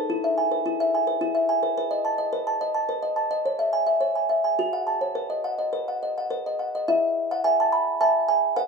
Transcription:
0.00 0.10 B4 medium
0.10 0.64 E4 medium
0.24 0.47 E5 medium
0.38 0.60 G#5 medium
0.52 0.74 B4 medium
0.66 1.20 E4 medium
0.80 1.02 E5 medium
0.95 1.16 G#5 medium
1.07 1.30 B4 medium
1.21 1.75 E4 medium
1.35 1.57 E5 medium
1.49 1.71 G#5 medium
1.63 1.76 B4 medium
1.78 2.31 B4 medium
1.91 2.13 D#5 medium
2.05 2.27 A5 medium
2.18 2.40 D#5 medium
2.33 2.88 B4 medium
2.47 2.69 A5 medium
2.61 2.83 D#5 medium
2.74 2.97 A5 medium
2.89 3.43 B4 medium
3.03 3.25 D#5 medium
3.16 3.39 A5 medium
3.31 3.45 D#5 medium
3.46 3.99 C#5 medium
3.59 3.81 E5 medium
3.73 3.95 G#5 medium
3.87 4.09 E5 medium
4.01 4.56 C#5 medium
4.16 4.38 G#5 soft
4.29 4.52 E5 medium
4.44 4.58 G#5 medium
4.59 5.14 F#4 medium
4.73 4.96 F#5 soft
4.87 5.10 A5 medium
5.01 5.15 C#5 medium
5.15 5.72 B4 medium
5.30 5.53 D#5 medium
5.44 5.67 F#5 medium
5.59 5.82 D#5 medium
5.73 6.29 B4 medium
5.88 6.11 F#5 soft
6.03 6.25 D#5 soft
6.18 6.40 F#5 medium
6.30 6.87 B4 medium
6.46 6.69 D#5 soft
6.59 6.83 F#5 soft
6.75 6.89 D#5 soft
6.88 7.43 E4 medium
6.88 7.29 E5 medium
7.31 7.45 F#5 medium
7.44 7.97 E5 medium
7.44 7.58 G#5 loud
7.60 7.73 A5 medium
7.72 7.99 B5 medium
8.01 8.52 E5 medium
8.01 8.27 G#5 medium
8.01 8.27 A5 loud
8.28 8.55 G#5 loud
8.56 8.67 B4 medium
8.56 8.67 F#5 loud

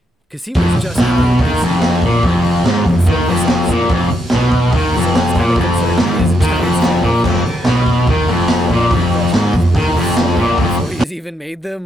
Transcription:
0.54 0.75 F1 loud
0.54 0.76 F2 loud
0.54 kick loud
0.54 open hi-hat medium
0.76 muted picked electric bass stroke soft
0.76 muted distorted electric guitar stroke medium
0.76 open hi-hat medium
0.95 1.35 B1 medium
0.95 1.39 B2 medium
0.95 snare loud
0.95 open hi-hat medium
1.18 kick medium
1.18 snare soft
1.18 open hi-hat medium
1.39 1.57 D#2 medium
1.39 1.61 D#3 loud
1.39 kick loud
1.39 open hi-hat medium
1.58 1.98 F1 loud
1.58 open hi-hat medium
1.63 2.03 F2 loud
1.81 snare loud
1.81 open hi-hat medium
2.02 2.22 A#1 loud
2.02 2.24 A#2 loud
2.02 kick medium
2.02 open hi-hat medium
2.23 2.62 F1 loud
2.23 2.65 F2 loud
2.23 kick loud
2.23 open hi-hat medium
2.44 open hi-hat medium
2.63 2.83 G#1 medium
2.63 2.85 G#2 loud
2.63 snare loud
2.63 open hi-hat medium
2.86 3.05 F1 medium
2.86 3.03 F2 medium
2.86 kick medium
2.86 open hi-hat medium
3.06 3.26 D#2 medium
3.06 3.27 D#3 loud
3.06 kick loud
3.06 open hi-hat medium
3.28 3.66 F1 loud
3.28 3.69 F2 loud
3.28 open hi-hat medium
3.47 snare loud
3.47 open hi-hat medium
3.68 3.88 A#1 loud
3.68 3.90 A#2 loud
3.68 kick medium
3.68 open hi-hat medium
3.89 4.09 F1 loud
3.89 4.10 F2 loud
3.89 kick loud
3.89 open hi-hat medium
4.10 muted distorted electric guitar stroke medium
4.10 muted picked electric bass stroke soft
4.10 open hi-hat medium
4.29 4.71 B1 loud
4.29 4.73 B2 loud
4.29 snare loud
4.29 open hi-hat medium
4.51 kick medium
4.51 open hi-hat medium
4.72 4.92 D#2 loud
4.72 4.94 D#3 loud
4.72 kick loud
4.72 open hi-hat medium
4.94 5.33 F1 loud
4.94 5.37 F2 loud
4.94 open hi-hat medium
5.15 snare loud
5.15 open hi-hat medium
5.35 5.55 A#1 loud
5.35 5.56 A#2 loud
5.35 kick medium
5.35 open hi-hat medium
5.55 5.95 F1 loud
5.55 5.97 F2 loud
5.55 kick loud
5.55 open hi-hat medium
5.77 open hi-hat medium
5.97 6.17 G#1 loud
5.97 6.19 G#2 loud
5.97 snare loud
5.97 open hi-hat medium
6.19 6.39 F1 medium
6.19 6.36 F2 medium
6.19 kick medium
6.19 open hi-hat medium
6.41 6.59 D#2 medium
6.41 6.61 D#3 loud
6.41 kick loud
6.41 open hi-hat medium
6.59 6.99 F1 medium
6.59 7.02 F2 loud
6.59 open hi-hat medium
6.82 snare loud
6.82 open hi-hat medium
7.02 7.22 A#1 loud
7.02 7.23 A#2 loud
7.02 kick medium
7.02 open hi-hat medium
7.23 7.44 F1 loud
7.23 7.44 F2 loud
7.23 kick loud
7.23 crash medium
7.44 muted picked electric bass stroke soft
7.44 muted distorted electric guitar stroke medium
7.44 open hi-hat medium
7.64 8.03 B1 medium
7.64 8.06 B2 loud
7.64 snare loud
7.64 open hi-hat medium
7.86 kick medium
7.86 snare soft
7.86 open hi-hat medium
8.07 8.27 D#2 medium
8.07 8.28 D#3 loud
8.07 kick loud
8.07 open hi-hat medium
8.28 8.67 F1 medium
8.28 8.70 F2 loud
8.28 open hi-hat medium
8.48 snare loud
8.48 open hi-hat medium
8.69 8.90 A#1 loud
8.69 8.91 A#2 loud
8.69 kick medium
8.69 open hi-hat medium
8.91 9.30 F1 loud
8.91 9.33 F2 loud
8.91 kick loud
8.91 open hi-hat medium
9.12 open hi-hat medium
9.32 9.52 G#1 medium
9.32 9.53 G#2 loud
9.32 snare loud
9.32 open hi-hat medium
9.53 9.73 F1 medium
9.53 9.71 F2 medium
9.53 kick medium
9.53 open hi-hat medium
9.74 9.93 D#2 medium
9.74 9.95 D#3 loud
9.74 kick loud
9.74 open hi-hat medium
9.94 10.33 F1 loud
9.94 10.37 F2 loud
9.94 open hi-hat medium
10.16 snare loud
10.16 open hi-hat medium
10.37 10.57 A#1 loud
10.37 10.58 A#2 loud
10.37 kick medium
10.37 open hi-hat medium
10.58 10.78 F1 loud
10.58 10.78 F2 loud
10.58 kick loud
10.58 open hi-hat medium
10.78 muted picked electric bass stroke soft
10.78 muted distorted electric guitar stroke medium
10.78 open hi-hat medium
11.00 11.04 B1 medium
11.00 11.04 B2 loud
11.00 snare loud
11.00 open hi-hat medium

